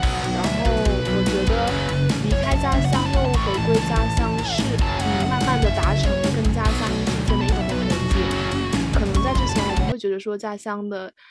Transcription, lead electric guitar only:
X:1
M:4/4
L:1/16
Q:1/4=145
K:F#m
V:1 name="Lead electric guitar"
f4 e2 B2 B8- | B4 z2 c e a f e f b a f a | c' b a2 a8 z2 a2 | f2 f4 e4 c2 z4 |
z6 b a f e B A F4- | F4 z4 c' ^b =b a b a f z |]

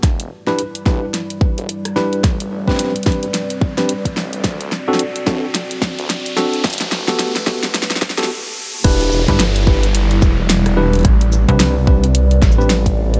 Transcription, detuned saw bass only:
X:1
M:4/4
L:1/16
Q:"Swing 16ths" 1/4=109
K:Em
V:1 name="Detuned saw bass" clef=bass
E,,,2 z4 B,,, z4 E,,, z4 | A,,,2 A,,,3 z2 A,,, z6 A,,,2 | D,,2 z4 A,,, z4 D,, z4 | G,,,2 G,,,3 z2 G,,, z8 |
E,,,2 E,,, z G,,,6 E,,,6 | A,,,3 z C,,6 A,,,6 |]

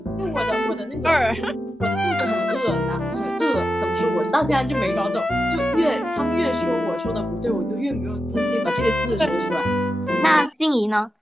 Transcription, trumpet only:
X:1
M:4/4
L:1/8
Q:"Swing" 1/4=138
K:Am
V:1 name="Trumpet"
z B A z4 z | (3f g f e c _B D G B | A4 z c d e | f ^c A F E4- |
E2 z4 d B | c E A B2 z c B |]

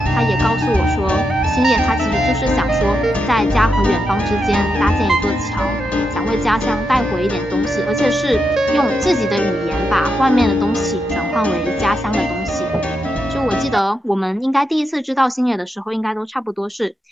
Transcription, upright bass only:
X:1
M:4/4
L:1/8
Q:"Swing" 1/4=174
K:Bbmix
V:1 name="Upright bass" clef=bass
C,2 F,,2 E,,2 _G,,2 | F,,2 E,,2 C,,2 =A,,,2 | B,,,2 D,,2 G,,,2 ^A,,,2 | D,,2 E,,2 F,,2 =A,,2 |
B,,,4 F,,,4 | B,,,4 F,,,4 | E,,4 B,,,4 | B,,,4 F,,4 |
E,,4 B,,,4 | =E,,4 B,,,4 |]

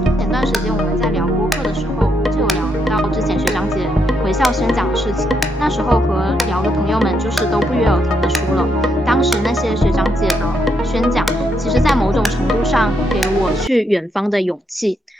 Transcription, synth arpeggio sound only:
X:1
M:4/4
L:1/16
Q:1/4=123
K:Abmix
V:1 name="Synth arpeggio sound"
e E E D B z e E E D B z e E E D | B z e E E C B z e E E C B z e E | E C B z e E E C B z E C E z G E | e E E D B z e E E D B z e E E D |
B z e E E D B z e E E D B z e E | E D B z e E E D B z e E E D B z | e E E D B z e E E D E z g G E g |]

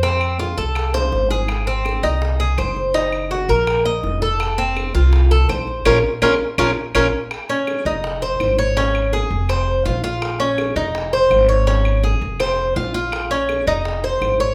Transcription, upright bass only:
X:1
M:4/4
L:1/8
Q:1/4=165
K:Fphr
V:1 name="Upright bass" clef=bass
F,,3 C,,3 A,,,2- | A,,,3 C,,3 G,,,2- | G,,,3 B,,,3 F,,,2- | F,,,3 C,,3 B,,,2 |
B,,, z B,,, z B,,, z B,,, z | z3 F,,,3 A,,,2- | A,,,3 F,,,3 B,,,2- | B,,,3 F,,,3 A,,,2- |
A,,,3 F,,,3 B,,,2- | B,,,3 F,,,3 A,,,2 |]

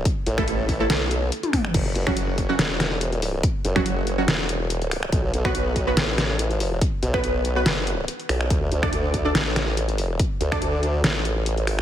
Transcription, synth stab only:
X:1
M:4/4
L:1/16
Q:"Swing 16ths" 1/4=142
K:F#m
V:1 name="Synth stab"
z3 [A,EA] z3 [A,EA] z8 | z3 [F,CF] z3 [F,CF] z8 | z3 [F,CF] z3 [F,CF] z8 | z3 [B,FB] z3 [B,FB] z8 |
z3 [B,FB] z3 [B,FB] z8 | z3 [DAd] z3 [DAd] z8 | z3 [DAd] z12 |]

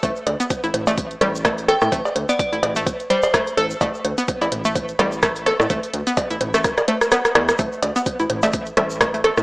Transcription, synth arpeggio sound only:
X:1
M:4/4
L:1/16
Q:"Swing 16ths" 1/4=127
K:Clyd
V:1 name="Synth arpeggio sound"
A, z2 B, z E z A, z2 G, z A, z A z | A, z2 B, z E z A, z2 G, z A, z A z | A, z2 B, z E z A, z2 G, z A, z A z | A, z2 B, z E z A, z2 A, z B, z A, z |
A, z2 B, z E z A, z2 G, z A, A, A z |]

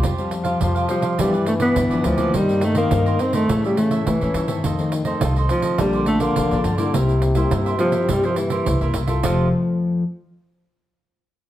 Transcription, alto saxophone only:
X:1
M:4/4
L:1/16
Q:1/4=104
K:F
V:1 name="Alto saxophone" clef=bass
z6 F,2 G,2 A, =B,3 F,2 | G,2 A, B,3 C A,2 G, A,2 E,3 z | z6 F,2 G,2 A, B,3 z2 | z6 F,2 G, F, E,4 z2 |
F,2 z12 z2 |]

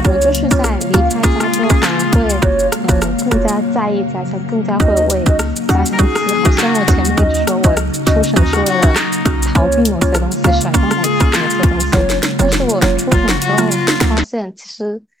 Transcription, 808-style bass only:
X:1
M:4/4
L:1/16
Q:"Swing 16ths" 1/4=101
K:Ebm
V:1 name="808-style bass" clef=bass
D,,3 C,,2 z D,, z6 z D,,2 | G,,,2 z F,,,2 z F,,, z8 z | E,,3 D,,2 z E,, z6 z E,,2 | E,,2 z D,,2 z D,, z E,,2 z4 C,,2 |
D,,3 C,,2 z D,, z6 z D,,2 | G,,,2 z F,,,2 z F,,, z G,,,2 z4 D,,2 |]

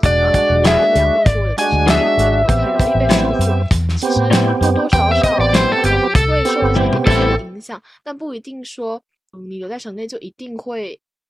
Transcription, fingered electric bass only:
X:1
M:4/4
L:1/16
Q:"Swing 16ths" 1/4=98
K:Ador
V:1 name="Fingered electric bass" clef=bass
E,,,2 z E,,,2 z D,, z ^G,,,2 z D,,2 z G,,,2 | A,,, z2 A,,,3 F,,2 E,,2 z A,,3 F,, z | E,,2 z A,,,2 z G,,, z C,,2 z G,,,2 z A,,,2 | z16 |]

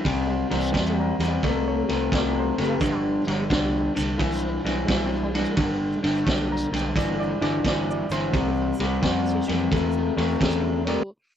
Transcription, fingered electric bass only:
X:1
M:4/4
L:1/8
Q:"Swing" 1/4=87
K:Gmix
V:1 name="Fingered electric bass" clef=bass
C,, C,, E,, E,, C,, C,, C,, ^F,,, | G,,, G,,, C,, C,, B,,, B,,, B,,,2 | G,,, G,,, B,,, B,,, G,,, G,,, G,,, G,,, | C,, C,, F,, F,, E,, E,, E,,2 |]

